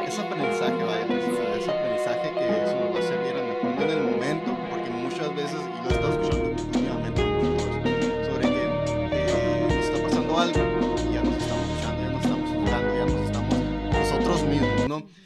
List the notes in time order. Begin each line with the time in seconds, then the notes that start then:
Already playing: F3 F#3 G#3 F4 F#4 B4 F5
0.39 G#3 F#4, closed hi-hat
0.44 A#4 F5
0.68 snare
0.84 closed hi-hat
1.09 B4, snare
1.26 snare, closed hi-hat
1.68 D#5, closed hi-hat
2.10 closed hi-hat
2.37 D#5
2.48 G#3
2.52 F#3, closed hi-hat
2.57 B4
2.95 B4, closed hi-hat
3.20 closed hi-hat
3.37 closed hi-hat
3.63 snare
3.77 G#3 F#4 A#4, closed hi-hat
3.81 B4
4.05 snare
4.21 closed hi-hat
4.46 snare
4.63 open hi-hat
5.05 closed hi-hat
5.47 closed hi-hat
5.86 F#3 F5, closed hi-hat, impact
5.90 D#1 D#4 A#4, kick
5.94 F4
6.32 kick, closed hi-hat
6.58 closed hi-hat
6.73 snare, closed hi-hat
7.15 F#3 D#4 G#4, kick, closed hi-hat
7.19 G#4
7.42 snare
7.58 closed hi-hat
7.85 A#4, snare
8.02 snare, closed hi-hat
8.43 D5, snare, closed hi-hat
8.86 closed hi-hat
9.12 D#1 D5
9.24 F#3, closed hi-hat
9.28 D#4
9.33 F4
9.69 A#4, kick, closed hi-hat
9.95 closed hi-hat
10.12 snare, closed hi-hat
10.39 snare
10.53 F1 F#3 D#4 A#4, kick, closed hi-hat
10.57 F4
10.80 snare
10.97 A#1, closed hi-hat
11.23 snare
11.39 D#1, open hi-hat
11.82 closed hi-hat
12.23 snare, closed hi-hat
12.62 G#3, kick
12.66 G#1 F#4 B4, closed hi-hat
12.71 B4
13.08 kick, closed hi-hat
13.33 closed hi-hat
13.51 snare, closed hi-hat
13.91 G#3 F#4 A#4, kick, closed hi-hat
13.95 F5
14.20 snare
14.36 closed hi-hat
14.61 B4, snare
14.77 snare, closed hi-hat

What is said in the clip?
Es aprendizaje, vaya, es, aprendizaje que eso nos va a servir a lo mejor no en el momento, porque muchas veces, y lo he estado escuchando últimamente mucho todo eso, sobre que eh, nos está pasando algo y ya nos estamos echando, ya nos estamos juzgando, ya nos estamos nosotros mismos, ¿no?